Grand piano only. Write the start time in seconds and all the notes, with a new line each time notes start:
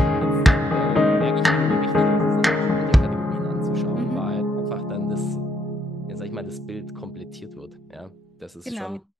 Already playing: D#3 G#3 C#4 G#4
0.21 D#3 G#3 C#4 G#4
0.46 D#3 G#3 C#4 G#4
0.71 D#3 G#3 C#4 G#4
0.95 D#3 G#3 C#4 D#4
1.20 D#3 G#3 C#4 G#4
1.45 D#3 G#3 C#4 G#4
1.70 D#3 G#3 C#4 G#4
1.95 D#3 G#3 C#4 G#4
2.19 D#3 G#3 C#4 G#4
2.44 D#3 G#3 C#4 A#4
2.69 D#3 G#3 C#4 G#4
2.92 F3 G#3 C#4
2.96 G#4